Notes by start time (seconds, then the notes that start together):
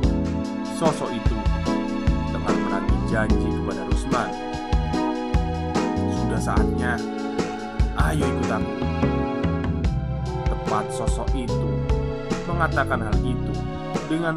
Already playing: B5
0.03 E2 G#3 B3 C#4 E4 C#5 E5 A5, kick, closed hi-hat, muted conga
0.25 snare, closed hi-hat
0.44 closed hi-hat
0.65 closed hi-hat
0.85 snare, closed hi-hat, high conga
1.06 closed hi-hat
1.26 muted fingered electric bass stroke, kick, closed hi-hat, muted conga, low conga
1.45 E2, kick, closed hi-hat
1.65 G#3 A3 B3 C#4 E4, closed hi-hat, muted conga
1.88 closed hi-hat
2.07 D#2, kick, closed hi-hat, muted conga, low conga
2.27 closed hi-hat
2.48 G#3 A3 B3 C#4 E4, snare, closed hi-hat, high conga
2.69 closed hi-hat
2.75 B5
2.89 B1, kick, open hi-hat
3.01 C#6
3.09 closed hi-hat, high conga
3.30 E2 A#3 D#4 F#4 G#4 B4 G#5, kick, closed hi-hat, muted conga
3.36 B3
3.51 closed hi-hat
3.71 closed hi-hat
3.91 kick, closed hi-hat
4.11 F#5, snare, closed hi-hat, high conga
4.32 closed hi-hat
4.53 muted fingered electric bass stroke, closed hi-hat
4.72 D#2, kick, closed hi-hat
4.93 G#3 B3 D#4 F#4 B4, closed hi-hat, muted conga
5.15 closed hi-hat
5.34 E2 F#5, kick, closed hi-hat, muted conga, low conga
5.54 closed hi-hat
5.74 G#3 A3 B3 D#4 F#4 G#4, snare, closed hi-hat, high conga
5.81 B3
5.96 F#2, closed hi-hat
6.16 B1, closed hi-hat
6.37 closed hi-hat, high conga
6.56 E2 A3 C#4 E4 G#4 A4 F#5, kick, closed hi-hat, muted conga
6.78 closed hi-hat
6.98 closed hi-hat
7.18 closed hi-hat
7.38 snare, closed hi-hat, high conga
7.59 closed hi-hat
7.79 muted fingered electric bass stroke, kick, closed hi-hat, low conga
7.99 E2, kick, closed hi-hat
8.20 E2 E3 G#3 B3 C#4 E4 F#4 G#4 C#5 G#5, snare, muted conga
8.42 F#2, snare
8.61 muted conga, low conga
8.82 E2, high tom
9.02 C#2 E3 G#3 B3 C#4 F#4 G#4 E5, mid tom, high conga
9.43 E2, floor tom
9.64 D#2, floor tom, high conga
9.84 C2 B2 D3 E3 E4 C5 G5, kick, closed hi-hat, muted conga
10.25 F#4 A5, closed hi-hat
10.46 muted fingered electric bass stroke, kick
10.66 G4, snare, closed hi-hat, high conga
11.07 kick, closed hi-hat, muted conga
11.27 kick, closed hi-hat
11.48 C#2 C#3 B3 C#4 G#4 A4 B4 E5, closed hi-hat, muted conga
11.89 C#2 A4, kick, closed hi-hat, muted conga, low conga
12.30 snare, closed hi-hat, high conga
12.52 C#2
12.72 F#1 E4, closed hi-hat
12.93 high conga
13.12 B1 D#3 A3 C#4 D#4 F#4 C#5 F#5, kick, closed hi-hat, muted conga
13.54 closed hi-hat
13.75 muted fingered electric bass stroke
13.94 snare, closed hi-hat, high conga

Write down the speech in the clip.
Sosok itu tengah menagih janji kepada Rusman. "Sudah saatnya, ayo ikut aku." Tepat sosok itu mengatakan hal itu dengan